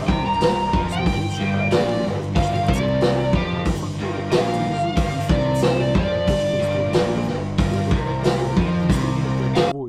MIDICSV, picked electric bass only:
0, 0, Header, 1, 2, 480
1, 0, Start_track
1, 0, Key_signature, -2, "minor"
1, 0, Tempo, 653595
1, 1743, Time_signature, 4, 2, 24, 8
1, 7135, End_track
2, 0, Start_track
2, 0, Title_t, "Picked electric bass"
2, 0, Program_c, 0, 34
2, 67, Note_on_c, 0, 36, 91
2, 516, Note_off_c, 0, 36, 0
2, 538, Note_on_c, 0, 41, 90
2, 764, Note_off_c, 0, 41, 0
2, 779, Note_on_c, 0, 31, 79
2, 1004, Note_off_c, 0, 31, 0
2, 1026, Note_on_c, 0, 31, 89
2, 1248, Note_off_c, 0, 31, 0
2, 1267, Note_on_c, 0, 34, 95
2, 1488, Note_off_c, 0, 34, 0
2, 1508, Note_on_c, 0, 31, 74
2, 1728, Note_off_c, 0, 31, 0
2, 1734, Note_on_c, 0, 31, 86
2, 1961, Note_off_c, 0, 31, 0
2, 1973, Note_on_c, 0, 36, 102
2, 2428, Note_off_c, 0, 36, 0
2, 2449, Note_on_c, 0, 41, 84
2, 2678, Note_off_c, 0, 41, 0
2, 2687, Note_on_c, 0, 31, 84
2, 2917, Note_off_c, 0, 31, 0
2, 2941, Note_on_c, 0, 31, 88
2, 3164, Note_off_c, 0, 31, 0
2, 3182, Note_on_c, 0, 34, 94
2, 3405, Note_off_c, 0, 34, 0
2, 3425, Note_on_c, 0, 31, 71
2, 3646, Note_off_c, 0, 31, 0
2, 3654, Note_on_c, 0, 31, 92
2, 3880, Note_off_c, 0, 31, 0
2, 3890, Note_on_c, 0, 36, 91
2, 4346, Note_off_c, 0, 36, 0
2, 4370, Note_on_c, 0, 41, 99
2, 4598, Note_off_c, 0, 41, 0
2, 4607, Note_on_c, 0, 31, 82
2, 4837, Note_off_c, 0, 31, 0
2, 4857, Note_on_c, 0, 31, 94
2, 5082, Note_off_c, 0, 31, 0
2, 5087, Note_on_c, 0, 34, 101
2, 5317, Note_off_c, 0, 34, 0
2, 5338, Note_on_c, 0, 31, 66
2, 5563, Note_off_c, 0, 31, 0
2, 5572, Note_on_c, 0, 31, 87
2, 5799, Note_off_c, 0, 31, 0
2, 5812, Note_on_c, 0, 36, 89
2, 6267, Note_off_c, 0, 36, 0
2, 6294, Note_on_c, 0, 41, 82
2, 6521, Note_off_c, 0, 41, 0
2, 6531, Note_on_c, 0, 36, 96
2, 6987, Note_off_c, 0, 36, 0
2, 7015, Note_on_c, 0, 43, 89
2, 7135, Note_off_c, 0, 43, 0
2, 7135, End_track
0, 0, End_of_file